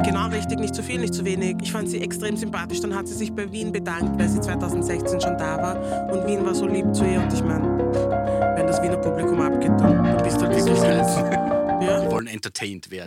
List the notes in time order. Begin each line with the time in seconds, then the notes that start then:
Already playing: F2
0.00 F5
0.47 C3
0.93 F3
1.37 A3
1.81 F4
2.25 A3
2.70 F4
3.15 A3
3.60 F3
4.01 C#2
4.20 G#2
4.37 G#3
4.53 C#4
4.71 F4
4.89 G#4
5.05 C#5
5.23 F5
5.41 C#5
5.58 F5
5.75 C#5
5.92 F5
6.09 C#5
6.24 G#4
6.40 F4
6.54 C#4
6.69 G#3
6.84 G#2
7.00 C#2
7.17 G#2
7.32 B3
7.48 C#4
7.63 F4
7.79 B4
7.95 C#5
8.12 F5
8.27 C#5
8.42 F5
8.59 C#5
8.74 F5
8.89 C#5
9.05 B4
9.23 F4
9.37 C#4
9.53 B3
9.68 G#2
9.84 A#1
9.99 A#2
10.15 A#3
10.32 D4
10.50 G4
10.66 A#4
10.81 D5
10.99 G5
11.17 D5
11.33 G5
11.51 D5
11.69 G5
11.88 D5
12.05 A#4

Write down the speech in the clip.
Genau richtig, nicht zu viel, nicht zu wenig. Ich fand sie extrem sympathisch. Dann hat sie sich bei Wien bedankt, weil sie 2016 schon da war. Und Wien war so lieb zu ihr. Und ich meine, wenn das Wiener Publikum abgeht, dann, dann bist du halt wirklich gut. Ja? Wir wollen entertained werden.